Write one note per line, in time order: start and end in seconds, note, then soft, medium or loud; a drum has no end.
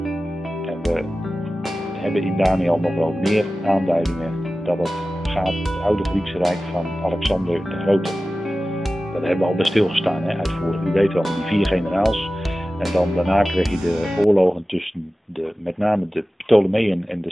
0.00 0.82 E2 medium
0.00 1.15 E3 medium
0.00 7.21 E3 medium
0.00 0.35 G3 medium
0.00 0.82 D4 medium
0.00 0.44 E4 medium
0.00 7.21 G4 medium
0.00 0.93 B4 medium
0.05 0.93 D4 soft
0.45 1.64 E4 medium
0.84 4.05 A2 medium
0.84 4.03 A2 medium
0.84 4.03 C#4 medium
0.84 kick medium
0.84 closed hi-hat medium
1.24 3.24 G3 medium
1.64 2.44 G4 medium
1.64 snare medium
1.64 closed hi-hat medium
2.05 2.83 C#4 medium
2.44 5.25 G4 medium
2.44 kick medium
2.44 closed hi-hat medium
2.84 3.64 C#4 medium
3.25 6.75 G3 medium
3.25 snare medium
3.25 closed hi-hat medium
3.65 4.13 C#4 medium
4.05 7.22 E2 medium
4.05 7.55 E3 medium
4.05 7.23 D4 medium
4.05 kick loud
4.05 closed hi-hat medium
4.45 5.24 D4 medium
4.85 5.64 B4 medium
4.85 snare medium
4.85 closed hi-hat medium
5.25 5.46 D4 medium
5.25 kick medium
5.46 6.05 E4 soft
5.65 7.33 B4 medium
5.65 kick medium
5.65 closed hi-hat medium
6.05 6.85 E4 medium
6.05 kick medium
6.45 7.33 D4 soft
6.45 snare medium
6.45 closed hi-hat medium
6.85 8.05 E4 medium
7.25 10.45 A2 medium
7.25 10.42 A2 medium
7.25 13.61 E3 medium
7.25 10.42 C#4 medium
7.25 13.62 G4 medium
7.25 kick loud
7.25 closed hi-hat medium
7.66 9.66 G3 medium
8.05 8.85 G4 medium
8.05 snare medium
8.05 closed hi-hat medium
8.45 9.25 C#4 medium
8.85 11.64 G4 medium
8.85 kick medium
8.85 closed hi-hat soft
9.26 10.05 C#4 medium
9.65 13.16 G3 soft
9.65 snare loud
9.65 closed hi-hat medium
10.06 10.54 C#4 soft
10.45 13.62 E2 medium
10.45 13.95 E3 medium
10.45 13.63 D4 medium
10.45 kick loud
10.45 closed hi-hat medium
10.86 12.84 D4 medium
11.25 12.04 B4 medium
11.25 snare medium
11.25 closed hi-hat medium
11.65 12.45 E4 medium
11.65 kick medium
12.05 13.74 B4 medium
12.05 kick medium
12.05 closed hi-hat medium
12.45 13.25 E4 medium
12.45 kick medium
12.85 13.24 D4 medium
12.85 snare loud
12.85 closed hi-hat medium
13.25 13.45 D4 medium
13.45 13.73 E4 soft
13.65 14.24 A2 medium
13.65 14.24 E3 medium
13.65 14.24 C#4 medium
13.65 14.24 G4 medium
13.65 kick loud
13.65 crash loud
14.04 14.24 C#4 medium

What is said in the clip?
En we hebben in Daniel nog wel meer aanduidingen dat het gaat het oude Griekse Rijk van Alexander de Grote. Daar hebben we al bij stilgestaan, hè, uitvoerig. U weet wel, met die vier generaals. En dan daarna kreeg je de oorlogen tussen de, met name de Ptolemeën en de